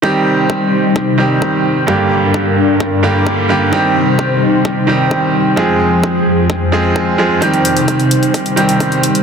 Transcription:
0.02 analog synth pad C3 G3 D#4 C5, grand piano D#3 G3 C4 G4, kick
0.50 kick
0.96 kick
1.18 grand piano D#3 G3 C4 G4
1.42 kick
1.87 grand piano G2 D3 G3 A#3 G4, analog synth pad G2 G3 D4 A#4, kick
2.34 kick
2.80 kick
3.03 grand piano G2 D3 G3 A#3 G4
3.27 kick
3.49 grand piano D3 G3 A#3 G4
3.72 analog synth pad C3 D#4 C5, grand piano D#3 G3 C4 G4, kick
4.19 kick
4.65 kick
4.87 grand piano D#3 G3 C4 G4
5.11 kick
5.56 analog synth pad F2 F3 G#4 C5, grand piano F3 G#3 C4 G#4, kick
6.03 kick
6.50 kick
6.72 grand piano F3 G#3 C4 G#4
6.96 kick
7.18 grand piano F3 G#3 C4 G#4
7.41 analog synth pad C3 G3 D#4, grand piano D#3 G3 C4 G4, kick, closed hi-hat
7.54 closed hi-hat
7.65 closed hi-hat
7.77 closed hi-hat
7.88 kick, closed hi-hat
8.00 closed hi-hat
8.11 closed hi-hat
8.23 closed hi-hat
8.34 kick, closed hi-hat
8.46 closed hi-hat
8.56 grand piano D#3 G3 C4 G4, closed hi-hat
8.69 closed hi-hat
8.80 kick, closed hi-hat
8.92 closed hi-hat
9.03 closed hi-hat
9.15 closed hi-hat

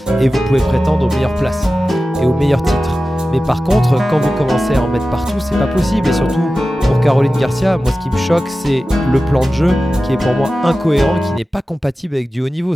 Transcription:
0.06 upright bass A#1, nylon-string guitar G3 C#4 E4, grand piano C5 C#5 E5, closed hi-hat, shaker
0.32 nylon-string guitar A3 D#4 G#4, kick, cross-stick, closed hi-hat, shaker
0.57 upright bass D#2, nylon-string guitar D#3, bass clarinet F#3, grand piano G#4, kick, closed hi-hat, shaker
0.61 grand piano C#5 D#5
0.84 closed hi-hat, shaker
1.10 bass clarinet G#3, nylon-string guitar D#4 G#4, cross-stick, closed hi-hat, shaker
1.36 kick, closed hi-hat, shaker
1.62 upright bass F#2, nylon-string guitar D#3, bass clarinet F#3, kick, closed hi-hat, shaker
1.88 bass clarinet E3, nylon-string guitar A3 E4 G4, cross-stick, closed hi-hat, shaker
2.14 upright bass F2, grand piano G4 A4 C5 E5, closed hi-hat, shaker
2.41 kick, closed hi-hat, shaker
2.64 upright bass E2, nylon-string guitar E3 G#3 D#4 F#4, grand piano F#4 G#4, kick, cross-stick, closed hi-hat, shaker
2.68 grand piano B4 D#5
2.93 closed hi-hat, shaker
3.19 closed hi-hat, shaker
3.44 kick, closed hi-hat, shaker
3.70 upright bass B1, nylon-string guitar B2 G#3 D#4 F#4, kick, cross-stick, closed hi-hat, shaker
3.96 bass clarinet G#3, grand piano B5, closed hi-hat, shaker
4.21 upright bass G#1, nylon-string guitar F#3 B3 D#4, grand piano F#4 G#4 B4 D#5 G#5, closed hi-hat, shaker
4.48 bass clarinet A3, nylon-string guitar B3 E4 G#4, grand piano F#5, kick, cross-stick, closed hi-hat, shaker
4.71 grand piano E4 G#4, shaker
4.75 upright bass C#2, nylon-string guitar C#3, bass clarinet B3, grand piano B4 D#5, kick, closed hi-hat
5.00 closed hi-hat, shaker
5.26 bass clarinet G#3, cross-stick, closed hi-hat, shaker
5.52 nylon-string guitar G#3 B3 E4, kick, closed hi-hat, shaker
5.77 upright bass G#1, nylon-string guitar G#2, bass clarinet F#3, kick, closed hi-hat, shaker
6.03 upright bass G#1, nylon-string guitar G#3 B3 E4, cross-stick, closed hi-hat, shaker
6.29 closed hi-hat, shaker
6.33 bass clarinet E3
6.55 bass clarinet D#3, nylon-string guitar A3 C#4 D#4, kick, closed hi-hat, shaker
6.79 upright bass B1, nylon-string guitar B2, grand piano F#4 A4 C#5, kick, cross-stick, closed hi-hat, shaker
6.85 grand piano D#5
7.08 closed hi-hat, shaker
7.34 nylon-string guitar A3 C#4 D#4, closed hi-hat, shaker
7.59 kick, closed hi-hat, shaker
7.85 upright bass F#2, nylon-string guitar F#3, kick, cross-stick, closed hi-hat, shaker
8.12 upright bass F#2, nylon-string guitar A3 C#4 D#4, closed hi-hat, shaker
8.38 closed hi-hat, shaker
8.63 kick, cross-stick, closed hi-hat, shaker
8.87 upright bass C#2, grand piano E4 G#4 B4, kick, shaker
8.91 nylon-string guitar C#3 G#3 B3 E4, bass clarinet E3, grand piano D#5, closed hi-hat
9.15 closed hi-hat, shaker
9.41 bass clarinet F#3, cross-stick, closed hi-hat, shaker
9.68 nylon-string guitar G#3 B3 E4, kick, closed hi-hat, shaker
9.93 upright bass G#1, nylon-string guitar G#2, bass clarinet G#3, kick, closed hi-hat, shaker
10.19 upright bass G#1, nylon-string guitar G#3 B3 E4, cross-stick, closed hi-hat, shaker
10.45 closed hi-hat, shaker
10.49 bass clarinet B3
10.71 bass clarinet G#3, kick, closed hi-hat, shaker
10.95 upright bass F#2, nylon-string guitar F#3 E4 G#4, grand piano E4 G#4, kick, cross-stick, closed hi-hat, shaker
11.01 grand piano C#5
11.22 closed hi-hat, shaker

